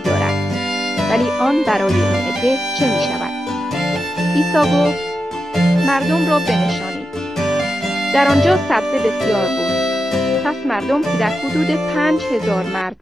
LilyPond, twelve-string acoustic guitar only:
\new Staff \with { instrumentName = "Twelve-string acoustic guitar" } { \time 4/4 \key d \dorian \tempo 4 = 131 <g, d g b d' b'>4 <g b d' b'>4 <g, d g b d' b'>8 <g b d' b'>4 <g b d' b'>8 | <g, d g b d' b'>8 <g b d' b'>8 <g b d' b'>4 <g, d g b d' b'>8 <g b d' b'>4 <g b d' b'>8 | <d f d' f' a'>8 <d' f' a'>8 <f d' f' a'>4 <d f d' f' a'>8 <d' f' a'>4 <d' f' a'>8 | <d f d' f' a'>8 <d' f' a'>8 <f d' f' a'>4 <d f d' f' a'>8 <d' f' a'>4 <d' f' a'>8 |
<g, d g b d' g'>8 <g b d' g'>8 <g b d' g'>4 <g, d g b d' g'>8 <g b d' g'>4 <g b d' g'>8 | <c g c' e' g'>8 <c' e' g'>8 <g c' e' g'>4 <c g c' e' g'>8 <c' e' g'>4 <c' e' g'>8 | <d f d' f' a'>8 <d' f' a'>8 <f d' f' a'>4. <d' f' a'>8 <f d' f' a'>8 <d' f' a'>8 | }